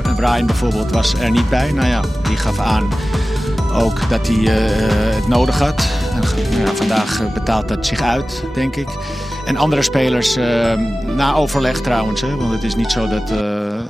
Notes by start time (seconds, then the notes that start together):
Already playing: D3 B3
0.05 F#3 F#4 B4 F#5 D6, kick, closed hi-hat
0.16 closed hi-hat
0.27 B1, cross-stick, open hi-hat
0.38 B1, closed hi-hat
0.49 E5, kick, clap, closed hi-hat
0.60 closed hi-hat
0.71 F#1, open hi-hat
0.82 B1, closed hi-hat
0.93 D5 B5, kick, closed hi-hat
1.04 cross-stick, closed hi-hat
1.15 B1 B4, open hi-hat
1.27 B1, closed hi-hat
1.38 kick, clap, open hi-hat
1.49 closed hi-hat
1.60 B1, open hi-hat
1.71 B1, closed hi-hat
1.82 G3 A3 G4 D5 B5, kick, closed hi-hat
1.93 closed hi-hat
2.04 G1, kick, cross-stick, open hi-hat
2.15 G1, closed hi-hat
2.26 B4 B5, kick, clap, closed hi-hat
2.37 closed hi-hat
2.48 G2, open hi-hat
2.59 G1, closed hi-hat
2.70 B4, kick, closed hi-hat
2.81 cross-stick, closed hi-hat
2.92 G1 A4, kick, clap, open hi-hat
3.03 G1, closed hi-hat
3.14 kick, clap, closed hi-hat
3.25 closed hi-hat
3.36 G1, cross-stick, open hi-hat
3.47 G1, closed hi-hat
3.58 E3 D4 E5 B5, kick, closed hi-hat
3.69 closed hi-hat
3.80 E1, cross-stick, open hi-hat
3.91 E1, closed hi-hat
4.02 D5, kick, clap, closed hi-hat
4.13 closed hi-hat
4.24 E2, open hi-hat
4.35 E1, closed hi-hat
4.46 C5 G5, kick, closed hi-hat
4.57 cross-stick, closed hi-hat
4.68 E1 B4, open hi-hat
4.79 E1, closed hi-hat
4.91 kick, clap, open hi-hat
5.02 closed hi-hat
5.13 E1, open hi-hat
5.24 E1, closed hi-hat
5.35 D5 F#5, kick, closed hi-hat
5.46 closed hi-hat
5.57 E1, kick, cross-stick, open hi-hat
5.68 E1, closed hi-hat
5.79 B4 E5, kick, clap, closed hi-hat
5.90 closed hi-hat
6.01 E2, open hi-hat
6.12 E1, closed hi-hat
6.23 A4, kick, snare, closed hi-hat
6.34 snare, closed hi-hat
6.45 E1 G4, open hi-hat
6.52 E1, snare, closed hi-hat
6.67 snare, clap, closed hi-hat
6.78 snare, closed hi-hat
6.89 open hi-hat
6.96 snare, closed hi-hat
7.11 B1 D3 F#3 B3 E4 F#4 B4 F#5 D6, impact
7.22 B4
7.33 E4
7.44 A4
7.55 E5
7.66 F#4
7.77 E4
7.88 B4
7.99 E4 D5 B5
8.10 A4
8.21 B4 E5
8.32 F#4
8.43 E4
8.54 B4
8.65 E4
8.76 A4
8.87 G1 G3 A3 B3 G4 D5 E5 B5
8.98 G4
9.09 E4
9.20 B4
9.32 E4 B4 B5
9.43 A4
9.54 E5
9.65 G4
9.76 E4 B4
9.87 B4
9.98 E4 A4
10.09 A4
10.20 E5
10.31 G4
10.42 E4
10.53 B4
10.64 E1 E4 E5 E6
10.75 A4
10.86 E5
10.97 G4
11.08 E4 D5
11.19 B4
11.30 E4
11.41 A4
11.52 C5 E5 D6
11.63 G4
11.74 E4 B4
11.85 B4
11.96 E4
12.07 A4
12.18 E5
12.30 G4
12.40 E1 E4 G5 B5
12.52 B4
12.63 E4
12.74 A4
12.85 E5 F#5 A5
12.96 G4
13.07 E4
13.18 B4
13.29 E4 E5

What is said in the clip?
Brian bijvoorbeeld was er niet bij. Nou ja, die gaf aan ook dat hij eh, eh, het nodig had. En, nou ja, vandaag betaalt dat zich uit, denk ik. En andere spelers, eh, na overleg trouwens, hè, want het is niet zo dat